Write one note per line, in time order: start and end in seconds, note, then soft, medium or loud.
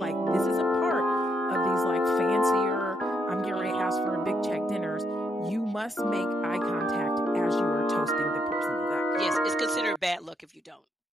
0.00 0.42 G3 medium
0.00 0.22 C#4 medium
0.00 0.42 E4 medium
0.27 0.90 C4 medium
0.27 0.90 F4 medium
0.27 0.92 A4 loud
0.91 1.54 C4 medium
0.91 1.54 F4 medium
0.91 1.49 G#4 medium
1.55 2.77 C4 medium
1.55 2.77 F4 medium
1.55 2.74 A4 loud
2.71 2.80 E4 medium
2.81 2.89 F4 medium
3.00 4.23 B3 medium
3.00 4.23 D#4 medium
3.00 3.45 G#4 medium
3.44 3.62 F#4 medium
3.63 4.08 F#4 medium
4.07 4.25 E4 medium
4.26 5.49 G#3 soft
4.26 5.49 B3 soft
4.26 5.29 D#4 medium
5.97 6.80 A#3 medium
5.97 6.80 D4 medium
5.97 6.56 F4 medium
6.62 6.79 G#4 medium
6.81 8.03 A#3 medium
6.81 7.25 D4 medium
6.81 7.25 G4 medium
7.26 8.04 D4 medium
7.26 8.04 F4 medium
7.26 8.04 G#4 medium
8.08 8.51 D#4 medium
8.08 8.51 F4 medium
8.08 8.28 A#4 medium
8.52 9.34 D#4 medium
8.52 9.34 F4 medium
8.52 9.16 B4 medium
9.15 9.35 C#5 loud
9.35 9.96 D#4 medium
9.35 9.96 F4 medium
9.35 9.96 A#4 medium